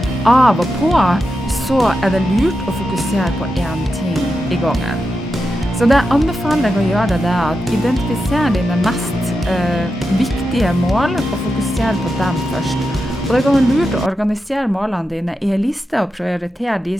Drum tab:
HH |o---o---o---o---|o---o---o---o---|o---o---o---o---|o---o---o---o---|
SD |----o-------o---|----o-------o---|----o-------o---|----o-------o---|
BD |o-----o-o-o-----|o-----o-o-o-----|o-----o-o-o-----|o-----o-o-o-----|

HH |o---o---o---o---|----------------|
SD |----o-------o---|oooooooooooooooo|
BD |o-----o-o-o-----|o-------o-------|